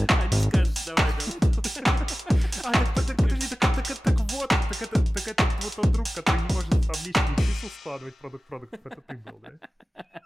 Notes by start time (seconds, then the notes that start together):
0.10 kick, clap, closed hi-hat
0.21 closed hi-hat
0.32 G#1, open hi-hat
0.43 closed hi-hat
0.54 kick, closed hi-hat
0.65 closed hi-hat
0.76 open hi-hat
0.87 closed hi-hat
0.98 kick, clap, closed hi-hat
1.09 closed hi-hat
1.20 open hi-hat
1.31 closed hi-hat
1.42 kick, closed hi-hat
1.53 closed hi-hat
1.64 open hi-hat
1.75 closed hi-hat
1.86 kick, clap, closed hi-hat
1.97 closed hi-hat
2.08 open hi-hat
2.19 closed hi-hat
2.30 kick, closed hi-hat
2.41 closed hi-hat
2.52 open hi-hat
2.64 closed hi-hat
2.75 kick, clap, closed hi-hat
2.86 closed hi-hat
2.97 kick, open hi-hat
3.08 closed hi-hat
3.19 kick, closed hi-hat
3.30 closed hi-hat
3.41 open hi-hat
3.52 closed hi-hat
3.63 kick, clap, closed hi-hat
3.74 closed hi-hat
3.85 open hi-hat
3.96 closed hi-hat
4.07 kick, closed hi-hat
4.18 closed hi-hat
4.29 open hi-hat
4.40 closed hi-hat
4.51 kick, clap, closed hi-hat
4.62 closed hi-hat
4.73 open hi-hat
4.84 closed hi-hat
4.95 kick, closed hi-hat
5.06 closed hi-hat
5.17 open hi-hat
5.28 closed hi-hat
5.39 kick, clap, closed hi-hat
5.50 closed hi-hat
5.61 open hi-hat
5.72 closed hi-hat
5.83 kick, closed hi-hat
5.94 closed hi-hat
6.05 open hi-hat
6.16 closed hi-hat
6.27 kick, clap, closed hi-hat
6.39 closed hi-hat
6.50 kick, open hi-hat
6.61 closed hi-hat
6.72 kick, closed hi-hat
6.83 closed hi-hat
6.94 open hi-hat
7.05 closed hi-hat
7.16 kick, clap, closed hi-hat
7.27 closed hi-hat
7.38 kick, crash